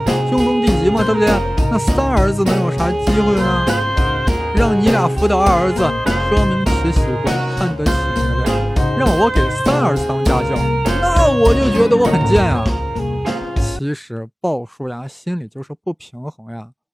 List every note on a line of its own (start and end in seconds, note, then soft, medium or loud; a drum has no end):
0.06 0.30 C3 medium
0.06 0.64 C4 medium
0.06 0.43 D#4 medium
0.06 0.43 F#4 medium
0.06 0.17 G#4 medium
0.06 0.43 G#4 medium
0.06 0.36 G#4 medium
0.06 0.18 C5 loud
0.06 0.44 C5 medium
0.06 0.18 F#5 loud
0.06 0.44 F#5 medium
0.06 snare loud
0.06 closed hi-hat medium
0.06 tambourine medium
0.37 0.60 D2 medium
0.37 1.00 G#4 loud
0.37 snare soft
0.37 closed hi-hat medium
0.37 tambourine medium
0.67 0.90 C#2 loud
0.67 1.53 C#3 medium
0.67 1.03 C#4 medium
0.67 1.03 F4 medium
0.67 1.03 G#4 medium
0.67 1.04 A#4 medium
0.67 1.04 F5 medium
0.67 kick loud
0.67 snare loud
0.67 closed hi-hat medium
0.67 tambourine loud
0.97 1.20 A#1 medium
0.97 1.16 A#3 medium
0.97 1.16 C5 loud
0.97 closed hi-hat medium
0.97 tambourine medium
1.14 1.58 A#4 loud
1.26 1.50 F1 medium
1.26 1.46 C#4 medium
1.26 1.63 C#4 medium
1.26 1.64 F4 medium
1.26 1.37 G#4 medium
1.26 1.64 G#4 medium
1.26 1.64 A#4 medium
1.26 1.64 C5 medium
1.26 1.37 C#5 medium
1.26 1.38 F5 loud
1.26 snare loud
1.26 closed hi-hat medium
1.26 tambourine loud
1.57 1.80 C#3 medium
1.57 1.76 D#4 medium
1.57 2.14 A#4 medium
1.57 kick loud
1.57 closed hi-hat medium
1.57 tambourine medium
1.87 2.10 C#2 loud
1.87 2.73 D#3 medium
1.87 2.23 C#4 medium
1.87 2.24 D#4 medium
1.87 2.24 F#4 medium
1.87 2.24 A#4 medium
1.87 2.24 D#5 medium
1.87 kick medium
1.87 snare loud
1.87 closed hi-hat medium
1.87 tambourine loud
2.17 2.40 C#3 medium
2.17 2.35 D#4 medium
2.17 kick loud
2.17 closed hi-hat medium
2.17 tambourine medium
2.46 2.78 C3 medium
2.46 3.03 C#4 medium
2.46 2.83 D#4 medium
2.46 2.83 F#4 medium
2.46 2.57 A#4 medium
2.46 2.83 A#4 medium
2.46 2.83 C#5 medium
2.46 2.57 C#5 medium
2.46 2.83 D#5 medium
2.46 2.58 F#5 loud
2.46 snare loud
2.46 closed hi-hat medium
2.46 tambourine medium
2.51 2.77 G#4 medium
2.77 3.00 D2 medium
2.77 3.41 G#4 loud
2.77 snare soft
2.77 closed hi-hat medium
2.77 tambourine medium
3.07 3.30 C#2 loud
3.07 3.93 F3 medium
3.07 3.49 F3 loud
3.07 3.43 C#4 medium
3.07 3.43 F4 medium
3.07 3.49 F4 loud
3.07 3.43 G#4 medium
3.07 3.43 C5 medium
3.07 3.43 F5 loud
3.07 kick loud
3.07 snare loud
3.07 closed hi-hat medium
3.07 tambourine medium
3.36 3.60 C2 medium
3.36 3.55 A#3 medium
3.36 3.68 C5 loud
3.36 closed hi-hat medium
3.36 tambourine medium
3.52 3.64 G#3 medium
3.52 3.64 G#4 medium
3.66 3.90 G#1 medium
3.66 3.95 C#3 medium
3.66 3.86 C4 medium
3.66 3.91 C4 medium
3.66 3.96 F4 medium
3.66 3.77 G#4 medium
3.66 3.95 G#4 medium
3.66 3.96 C5 medium
3.66 3.91 C5 loud
3.66 3.78 C5 medium
3.66 4.30 C5 loud
3.66 3.78 F5 loud
3.66 3.97 G#5 medium
3.66 snare loud
3.66 closed hi-hat medium
3.66 tambourine loud
3.96 4.20 C#2 medium
3.96 4.82 C#3 medium
3.96 4.21 A#3 medium
3.96 4.68 D#4 medium
3.96 4.16 D#4 medium
3.96 4.68 F#4 medium
3.96 4.69 G#4 medium
3.96 4.20 A#4 medium
3.96 4.69 C5 medium
3.96 4.69 F#5 medium
3.96 kick loud
3.96 closed hi-hat medium
3.96 tambourine medium
4.26 4.50 D#2 loud
4.26 4.50 G#3 medium
4.26 4.50 G#4 loud
4.26 4.60 A#4 loud
4.26 kick medium
4.26 snare loud
4.26 closed hi-hat medium
4.26 tambourine medium
4.57 4.80 C#3 medium
4.57 4.81 F#3 medium
4.57 4.75 D#4 medium
4.57 4.81 F#4 loud
4.57 4.87 G#4 loud
4.57 kick loud
4.57 closed hi-hat medium
4.57 tambourine medium
4.86 5.10 C3 loud
4.86 5.43 C4 medium
4.86 5.22 D#4 medium
4.86 5.22 F#4 medium
4.86 4.97 G#4 medium
4.86 5.23 G#4 medium
4.86 5.15 G#4 medium
4.86 4.97 C5 medium
4.86 5.23 C5 medium
4.86 5.23 F#5 medium
4.86 4.97 F#5 medium
4.86 snare loud
4.86 closed hi-hat medium
4.86 tambourine medium
5.16 5.40 D2 medium
5.16 5.79 G#4 medium
5.16 closed hi-hat medium
5.16 tambourine medium
5.45 5.70 C#2 loud
5.45 6.32 C#3 medium
5.45 5.71 F3 loud
5.45 5.82 C#4 medium
5.45 5.82 F4 medium
5.45 5.71 F4 loud
5.45 5.82 G#4 medium
5.45 5.82 A#4 medium
5.45 5.82 F5 medium
5.45 kick loud
5.45 snare loud
5.45 closed hi-hat medium
5.45 tambourine loud
5.76 5.99 A#1 loud
5.76 6.34 G#3 medium
5.76 5.95 A#3 medium
5.76 6.33 G#4 medium
5.76 6.06 C5 loud
5.76 closed hi-hat medium
5.76 tambourine medium
6.06 6.29 F1 medium
6.06 6.42 C#4 medium
6.06 6.24 C#4 medium
6.06 6.42 F4 medium
6.06 6.17 G#4 medium
6.06 6.42 G#4 medium
6.06 6.43 A#4 medium
6.06 6.62 C5 loud
6.06 6.17 C#5 medium
6.06 6.17 F5 medium
6.06 6.43 F5 medium
6.06 snare loud
6.06 closed hi-hat medium
6.06 tambourine loud
6.36 6.60 C#3 medium
6.36 6.54 D#4 medium
6.36 kick loud
6.36 closed hi-hat medium
6.36 tambourine medium
6.66 6.89 C#2 loud
6.66 7.52 D#3 medium
6.66 6.91 A#3 medium
6.66 7.02 C#4 medium
6.66 7.02 D#4 medium
6.66 7.02 F#4 medium
6.66 6.94 A#4 loud
6.66 7.03 A#4 medium
6.66 6.91 A#4 loud
6.66 7.03 D#5 medium
6.66 kick medium
6.66 snare loud
6.66 closed hi-hat medium
6.66 tambourine loud
6.96 7.19 C#3 loud
6.96 7.21 G#3 medium
6.96 7.15 D#4 medium
6.96 7.21 G#4 medium
6.96 7.55 A#4 medium
6.96 kick loud
6.96 closed hi-hat medium
6.96 tambourine medium
7.25 7.58 C3 medium
7.25 7.69 F#3 loud
7.25 7.83 C#4 medium
7.25 7.62 D#4 medium
7.25 7.68 F#4 loud
7.25 7.62 F#4 medium
7.25 7.36 A#4 medium
7.25 7.63 A#4 medium
7.25 7.62 C#5 medium
7.25 7.37 C#5 medium
7.25 7.63 D#5 medium
7.25 7.37 F#5 medium
7.25 snare loud
7.25 closed hi-hat medium
7.25 tambourine medium
7.56 7.79 D2 medium
7.56 snare soft
7.56 closed hi-hat medium
7.56 tambourine medium
7.86 8.09 C#2 loud
7.86 8.72 F3 medium
7.86 8.22 C#4 medium
7.86 8.22 F4 medium
7.86 8.22 G#4 medium
7.86 8.22 C5 medium
7.86 8.43 C5 loud
7.86 8.23 F5 loud
7.86 kick loud
7.86 snare loud
7.86 closed hi-hat medium
7.86 tambourine loud
8.16 8.40 C2 loud
8.16 8.34 A#3 medium
8.16 closed hi-hat medium
8.16 tambourine medium
8.45 8.69 G#1 medium
8.45 8.75 C#3 medium
8.45 8.65 C4 medium
8.45 8.77 F4 medium
8.45 8.56 G#4 medium
8.45 8.79 G#4 medium
8.45 8.76 G#4 medium
8.45 8.56 C5 medium
8.45 8.76 C5 medium
8.45 8.57 F5 medium
8.45 8.77 F5 medium
8.45 snare loud
8.45 closed hi-hat medium
8.45 tambourine loud
8.76 8.99 C#3 loud
8.76 9.62 C#3 medium
8.76 8.95 D#4 medium
8.76 9.48 D#4 medium
8.76 9.48 F#4 medium
8.76 9.49 G#4 medium
8.76 9.69 C5 loud
8.76 9.49 C5 medium
8.76 9.49 F#5 medium
8.76 kick loud
8.76 closed hi-hat loud
8.76 tambourine medium
9.05 9.29 D#2 loud
9.05 kick medium
9.05 snare loud
9.05 closed hi-hat medium
9.05 tambourine loud
9.35 9.59 C#3 loud
9.35 9.54 D#4 medium
9.35 kick loud
9.35 closed hi-hat medium
9.35 tambourine medium
9.65 9.89 C3 medium
9.65 10.22 C4 medium
9.65 10.02 D#4 medium
9.65 10.02 F#4 medium
9.65 9.77 G#4 medium
9.65 10.02 G#4 medium
9.65 9.96 G#4 medium
9.65 9.77 C5 medium
9.65 10.03 C5 medium
9.65 10.03 F5 medium
9.65 9.77 F#5 medium
9.65 snare loud
9.65 closed hi-hat medium
9.65 tambourine medium
9.96 10.19 D2 medium
9.96 10.29 G#4 medium
9.96 closed hi-hat medium
9.96 tambourine medium
10.25 10.49 C#2 loud
10.25 11.13 F3 medium
10.25 10.62 C#4 loud
10.25 10.63 F4 medium
10.25 10.63 G#4 medium
10.25 10.90 A#4 loud
10.25 10.63 A#4 medium
10.25 10.63 F5 loud
10.25 kick loud
10.25 snare loud
10.25 closed hi-hat medium
10.25 tambourine medium
10.55 10.79 C2 loud
10.55 10.74 A#3 medium
10.55 closed hi-hat medium
10.55 tambourine medium
10.85 11.09 F1 medium
10.85 11.04 C#4 medium
10.85 11.22 C#4 medium
10.85 11.22 F4 medium
10.85 10.96 G#4 medium
10.85 11.23 G#4 medium
10.85 11.23 A#4 medium
10.85 11.17 C5 loud
10.85 10.96 C#5 medium
10.85 10.97 F5 medium
10.85 11.23 F5 medium
10.85 snare loud
10.85 closed hi-hat medium
10.85 tambourine loud
11.15 11.39 C#3 medium
11.15 11.34 D#4 medium
11.15 kick loud
11.15 closed hi-hat medium
11.15 tambourine medium
11.19 12.03 C#5 loud
11.45 11.69 C#2 loud
11.45 12.32 C#3 medium
11.45 11.82 C#4 medium
11.45 11.82 D#4 medium
11.45 11.82 F#4 medium
11.45 11.82 A#4 medium
11.45 11.82 D#5 medium
11.45 kick medium
11.45 snare medium
11.45 tambourine loud
11.61 snare medium
11.74 11.99 D#2 medium
11.74 11.93 C#4 medium
11.74 high tom medium
11.74 tambourine medium
11.91 high tom medium
12.04 12.29 C#2 medium
12.04 12.61 A#3 medium
12.04 12.42 C#4 medium
12.04 12.42 D#4 medium
12.04 12.42 F#4 medium
12.04 12.16 A#4 medium
12.04 12.42 A#4 medium
12.04 12.16 C#5 medium
12.04 12.42 D#5 loud
12.04 12.17 F#5 medium
12.04 mid tom medium
12.04 tambourine medium
12.11 12.56 A#4 loud
12.21 mid tom medium
12.35 12.59 D2 medium
12.35 floor tom loud
12.35 tambourine medium
12.51 12.71 C#5 medium
12.51 floor tom medium
12.65 12.89 C#2 medium
12.65 13.52 F3 medium
12.65 13.02 C#4 medium
12.65 13.02 G#4 medium
12.65 13.01 A#4 loud
12.65 13.02 C5 medium
12.65 13.02 F5 medium
12.65 kick loud
12.65 snare loud
12.65 closed hi-hat medium
12.95 13.19 C2 medium
12.95 13.14 A#3 medium
12.95 13.31 G#4 medium
12.95 closed hi-hat medium
13.25 13.62 C#3 medium
13.25 13.44 C4 medium
13.25 13.36 G#4 medium
13.25 13.62 G#4 medium
13.25 13.36 C5 medium
13.25 13.62 C5 medium
13.25 13.37 F5 medium
13.25 13.62 F5 medium
13.25 snare loud
13.25 closed hi-hat medium
13.30 13.77 F4 medium
13.41 muted upright bass stroke soft
13.56 13.79 G#1 medium
13.56 13.75 C#4 medium
13.56 kick loud
13.56 closed hi-hat medium
13.76 13.79 F#4 medium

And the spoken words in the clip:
兄终弟及嘛，对不对？那三儿子能有啥机会呢？让你俩辅导二儿子，说明齐僖公看得起你俩，让我给三儿子当家教，那我就觉得我很贱呀。其实鲍叔牙心里就是不平衡呀，